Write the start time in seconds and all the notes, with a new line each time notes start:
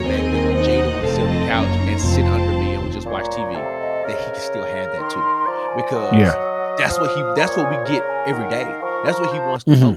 0.05 D#2 C4 C5 D#5 G#5
0.19 G#4
0.30 A#4
0.54 D#4 C5 D#5 F#5
1.02 F1 F2 C4 A4 F5 A5
1.28 F4 D#5
1.40 D#4
1.52 F#1 F#2 A#3 C#4 C#5 A#5
1.78 D#4
2.03 F1 F2 C4 F4 C5 A5
2.55 F2
2.80 D#2
3.05 A#2 C#5 A#5
3.54 C3 A4 F5
3.79 D#5
4.03 C#3 A#4 C#5
4.99 D#3 C6
5.46 F3 D5 A#5
5.70 G#5
5.93 F#3 D#5 F#5
6.89 F3 F5 D#6
7.37 A#2 C#5 A#5
7.61 G#5
7.85 C#3 A#4 A#5
8.09 G#5
8.33 D#3 F#5
8.58 F5
8.82 F3 A#4 C#6
9.06 A#5
9.31 C5 A5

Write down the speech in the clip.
fact that when Jaden want to sit on the couch and sit under me and just watch TV, that he can still have that too, because Yeah. that's what he that's what we get every day. That's what he wants the Mhm.